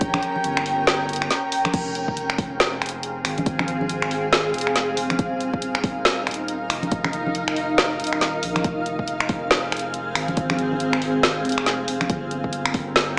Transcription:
Already playing: A#1 C#4 A#4 G5
0.01 kick, closed hi-hat
0.14 finger snap, high conga
0.23 closed hi-hat
0.36 high conga
0.44 G1, closed hi-hat
0.57 finger snap
0.66 open hi-hat
0.87 snare, closed hi-hat
1.09 closed hi-hat
1.13 closed hi-hat
1.16 closed hi-hat
1.22 finger snap
1.31 snare, closed hi-hat
1.52 open hi-hat
1.65 finger snap, closed hi-hat, high conga
1.74 F1 C4 G#4 F5, kick, closed hi-hat, crash
1.95 closed hi-hat
2.08 kick
2.17 F1, closed hi-hat
2.30 finger snap
2.38 kick, open hi-hat
2.60 snare, closed hi-hat
2.81 F1, finger snap, closed hi-hat
2.86 closed hi-hat
2.89 closed hi-hat
3.03 closed hi-hat
3.25 G#1, finger snap, open hi-hat
3.38 closed hi-hat, high conga
3.46 kick, closed hi-hat
3.59 finger snap, high conga
3.68 G#1, closed hi-hat
3.81 high conga
3.89 closed hi-hat
4.02 finger snap
4.11 open hi-hat
4.33 snare, closed hi-hat
4.54 F1, closed hi-hat
4.58 closed hi-hat
4.61 closed hi-hat
4.67 finger snap
4.76 snare, closed hi-hat
4.97 F1, open hi-hat
5.10 finger snap, closed hi-hat, high conga
5.19 D#1 D#4 A#4, kick, closed hi-hat
5.41 closed hi-hat
5.54 kick
5.62 D#1, closed hi-hat
5.75 finger snap
5.84 kick, open hi-hat
6.05 snare, closed hi-hat
6.27 D#1, finger snap, closed hi-hat
6.31 closed hi-hat
6.34 closed hi-hat
6.48 closed hi-hat
6.70 F1, finger snap, open hi-hat
6.83 closed hi-hat, high conga
6.92 kick, closed hi-hat
7.05 finger snap, high conga
7.13 F1, closed hi-hat
7.26 high conga
7.35 closed hi-hat
7.48 finger snap
7.56 open hi-hat
7.78 snare, closed hi-hat
8.00 D#1, closed hi-hat
8.04 closed hi-hat
8.07 closed hi-hat
8.13 finger snap
8.21 snare, closed hi-hat
8.43 A#1, open hi-hat
8.56 finger snap, closed hi-hat, high conga
8.64 F1 C4 G#4, kick, closed hi-hat
8.86 closed hi-hat
8.99 kick
9.08 F1, closed hi-hat
9.20 finger snap
9.29 kick, open hi-hat
9.51 snare, closed hi-hat
9.72 F1, finger snap, closed hi-hat
9.77 closed hi-hat
9.79 closed hi-hat
9.94 closed hi-hat
10.15 G#1, finger snap, open hi-hat
10.28 closed hi-hat, high conga
10.37 kick, closed hi-hat
10.50 finger snap, high conga
10.59 G#1, closed hi-hat
10.72 high conga
10.80 closed hi-hat
10.93 finger snap
11.02 open hi-hat
11.23 snare, closed hi-hat
11.45 F1, closed hi-hat
11.49 closed hi-hat
11.52 closed hi-hat
11.58 finger snap
11.66 snare, closed hi-hat
11.88 F1, open hi-hat
12.01 finger snap, closed hi-hat, high conga
12.09 G1 C#4 A#4 G5, kick, closed hi-hat
12.31 closed hi-hat
12.44 kick
12.53 G1, closed hi-hat
12.66 finger snap
12.74 kick, open hi-hat
12.96 snare, closed hi-hat

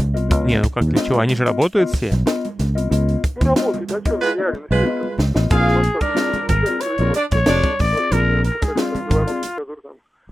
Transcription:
0.00 C#2
0.14 C2 B3 F4 A#4 D#5, closed hi-hat
0.29 C#2 B3 F4 A#4 D#5, kick, closed hi-hat
0.49 snare, closed hi-hat
0.63 kick, closed hi-hat, muted conga
0.79 D#2, muted clean electric guitar stroke, closed hi-hat
0.94 B3 F4 A#4 D#5, snare, closed hi-hat, muted conga, high conga
1.13 closed hi-hat, high conga, low conga
1.28 muted clean electric guitar stroke, closed hi-hat, muted conga, high conga, low conga
1.46 B3 F4 A#4 D#5, closed hi-hat
1.61 muted clean electric guitar stroke, closed hi-hat
1.79 B3 F4 A#4 D#5
1.93 muted clean electric guitar stroke, muted fingered electric bass stroke, kick, open hi-hat, muted conga
2.10 B1, muted clean electric guitar stroke, snare, closed hi-hat, high conga
2.26 B3 F4 A#4 D#5, snare, closed hi-hat
2.45 closed hi-hat, high conga
2.59 C#2, muted clean electric guitar stroke, snare, closed hi-hat, muted conga, low conga
2.75 C2 B3 F4 A#4 D#5, closed hi-hat
2.90 C#2 B3 F4 A#4 D#5, closed hi-hat
3.09 closed hi-hat
3.24 kick, closed hi-hat, muted conga
3.40 D#2, muted clean electric guitar stroke, kick, snare, closed hi-hat, high conga
3.56 B3 F4 A#4 D#5, snare, closed hi-hat, muted conga, high conga
3.74 closed hi-hat, high conga, low conga
3.88 muted clean electric guitar stroke, closed hi-hat, muted conga, high conga, low conga
4.05 B3 F4 A#4 D#5, kick, closed hi-hat
4.21 G#3 F4 B4, muted clean electric guitar stroke, muted conga
4.38 B3 F4 A#4 D#5
4.53 muted fingered electric bass stroke, muted clean electric guitar stroke, muted conga
4.71 B1 G#3 F4 B4, muted clean electric guitar stroke, high conga
4.85 B3 F4 A#4 D#5, muted conga
5.03 high conga
5.18 C#2, muted clean electric guitar stroke, snare, muted conga, low conga
5.35 A1 B3 F4 A#4 D#5, snare
5.50 A#1 C4 F4 G#4 D5 F5, kick, closed hi-hat, muted conga
5.68 snare
5.84 closed hi-hat, muted conga
6.00 D4 A#4 D5, muted clean electric guitar stroke, kick, closed hi-hat, high conga
6.15 C4 F4 G#4 D5, snare, closed hi-hat, high conga
6.33 muted fingered electric bass stroke, closed hi-hat, high conga, low conga
6.48 G#1 A#4, muted clean electric guitar stroke, kick, closed hi-hat, high conga
6.66 C4 F4 G#4 D5, closed hi-hat
6.81 C#5, muted clean electric guitar stroke, closed hi-hat
6.98 A#1 A#3 C4 F4 G#4 A#4 D5, closed hi-hat
7.14 D4 D5, muted clean electric guitar stroke, closed hi-hat, muted conga
7.31 A#1 C#5, muted clean electric guitar stroke, kick, snare, closed hi-hat, high conga
7.46 F1 C4 D4 F4 G#4 D5, snare, closed hi-hat
7.63 kick, closed hi-hat, high conga
7.79 A1 D5, muted clean electric guitar stroke, kick, snare, open hi-hat, muted conga, low conga
7.96 C4 F4 G#4 D5, closed hi-hat
8.12 A#1 C4 F4 G#4 A#4 D5, closed hi-hat, muted conga
8.44 A#4, closed hi-hat, muted conga
8.61 G#4, muted clean electric guitar stroke, kick, snare, closed hi-hat, high conga
8.76 C4 F4 G#4 D5, snare, closed hi-hat, muted conga, high conga
8.95 muted fingered electric bass stroke, closed hi-hat, high conga, low conga
9.10 G#1, muted clean electric guitar stroke, kick, closed hi-hat, high conga
9.27 C4 F4 G#4 D5, closed hi-hat
9.43 muted clean electric guitar stroke, closed hi-hat, muted conga

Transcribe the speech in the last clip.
Не, ну как для чего? Они же работают все. Ну, работает. О чем нереально? Сектор, собственно говоря, Москва ничего не производит, так сказать, в отличие, повторюсь, от Беларуси, который там